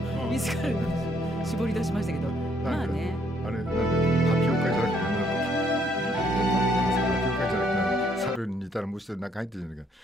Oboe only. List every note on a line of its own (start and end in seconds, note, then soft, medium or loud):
3.67 4.53 E5 medium
4.52 4.73 F#5 medium
4.72 4.95 A5 medium
4.94 6.16 G5 medium
6.15 6.99 A5 loud
6.97 7.39 G5 medium
7.41 8.25 F#5 loud
8.23 8.36 E5 medium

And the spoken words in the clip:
う。ん自らうん絞り出しましたけど。まあね。あれ、なんだっけ、パピオカじゃなくて、なんだっけ？うん？タピオカ？何ですか？パパピオカじゃなくてな、猿に似たらもう一人中入ってるじゃないか。